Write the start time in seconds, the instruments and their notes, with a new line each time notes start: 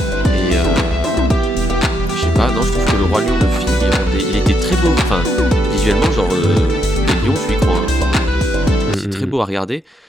Already playing: string machine D3 G3 C4 E4, lead electric guitar B4
0.12 analog synth bass G1, grand piano G3 D4 E4 C5, closed hi-hat
0.25 lead electric guitar D5, kick, closed hi-hat
0.38 closed hi-hat
0.51 analog synth bass C2, lead electric guitar E5, open hi-hat
0.65 analog synth bass G1, grand piano G3 D4 E4 A4, closed hi-hat, high tom
0.78 kick, clap, open hi-hat
0.91 analog synth bass C2, lead electric guitar E5
1.04 grand piano G3 D4 E4 C5, open hi-hat, high tom
1.17 analog synth bass C2, closed hi-hat, high tom
1.30 string machine E3 G3 B3 G4, grand piano B3 E4 G4 E5, lead electric guitar G4, kick, closed hi-hat
1.43 closed hi-hat
1.57 analog synth bass E1, open hi-hat
1.70 analog synth bass E1, grand piano B3 E4 G4 E5, lead electric guitar G4, closed hi-hat
1.83 kick, clap, closed hi-hat
1.96 analog synth bass E1
2.09 lead electric guitar G4, open hi-hat
2.22 analog synth bass E2, grand piano B3 E4 G4 E5, closed hi-hat
2.36 kick, closed hi-hat
2.49 lead electric guitar G4, closed hi-hat
2.62 analog synth bass E1, open hi-hat
2.75 analog synth bass E1, grand piano B3 E4 G4 D5, closed hi-hat
2.88 lead electric guitar G4, kick, clap, closed hi-hat
3.01 analog synth bass E2, high tom
3.15 grand piano B3 E4 G4 E5, open hi-hat
3.28 analog synth bass E1, lead electric guitar F#4, closed hi-hat
3.41 string machine D3 F#3 B3 F#4, grand piano B3 D4 F#4 D5, kick, closed hi-hat
3.54 clap, closed hi-hat
3.67 analog synth bass B1, lead electric guitar B4, open hi-hat
3.80 analog synth bass B1, grand piano B3 D4 F#4 D5, closed hi-hat
3.93 kick, clap, closed hi-hat
4.07 analog synth bass B1, lead electric guitar A4
4.20 open hi-hat
4.33 analog synth bass F#1, grand piano B3 D4 F#4 D5, closed hi-hat
4.46 lead electric guitar A4, kick, closed hi-hat
4.59 closed hi-hat
4.72 analog synth bass B1, lead electric guitar F#4, open hi-hat
4.85 analog synth bass B1, grand piano B3 D4 F#4 B4, closed hi-hat, high tom
4.99 kick, clap, closed hi-hat
5.12 analog synth bass F#1, lead electric guitar B4
5.25 grand piano B3 D4 F#4 D5, open hi-hat, high tom
5.38 analog synth bass B1, closed hi-hat, high tom
5.51 grand piano A3 D4 G4 B4, string machine A3 G4, lead electric guitar A4, kick, closed hi-hat
5.64 closed hi-hat
5.78 analog synth bass G1, open hi-hat
5.91 analog synth bass G1, grand piano A3 D4 G4 B4, lead electric guitar A4, closed hi-hat
6.04 kick, clap, closed hi-hat
6.17 analog synth bass G1
6.30 lead electric guitar A4, open hi-hat
6.43 analog synth bass G2, grand piano A3 D4 G4 B4, closed hi-hat
6.57 kick, closed hi-hat
6.70 lead electric guitar A4, closed hi-hat
6.83 analog synth bass G1, open hi-hat
6.96 analog synth bass G1, grand piano A3 D4 G4 A4, closed hi-hat
7.09 lead electric guitar A4, kick, clap, closed hi-hat
7.22 analog synth bass G2, high tom
7.36 grand piano A3 D4 G4 B4, open hi-hat
7.49 analog synth bass G1, lead electric guitar A4, closed hi-hat
7.62 string machine D3 G3 C4 E4, grand piano G3 D4 E4 C5, kick, closed hi-hat
7.75 clap, closed hi-hat
7.88 analog synth bass C2, lead electric guitar C5, open hi-hat
8.01 analog synth bass C2, grand piano G3 D4 E4 C5, closed hi-hat
8.15 kick, clap, closed hi-hat
8.28 analog synth bass C2, lead electric guitar B4
8.41 kick, open hi-hat
8.54 analog synth bass G1, grand piano G3 D4 E4 C5, closed hi-hat
8.67 lead electric guitar A4, kick, closed hi-hat
8.80 closed hi-hat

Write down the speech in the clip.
Et, et je sais pas, non, je trouve que Le Roi Lion, le film, il rendait. Il était très beau. Enfin, visuellement, genre, euh, les lions, tu y crois. hein, genre, euh, c'est Mm, très mm, beau à regarder.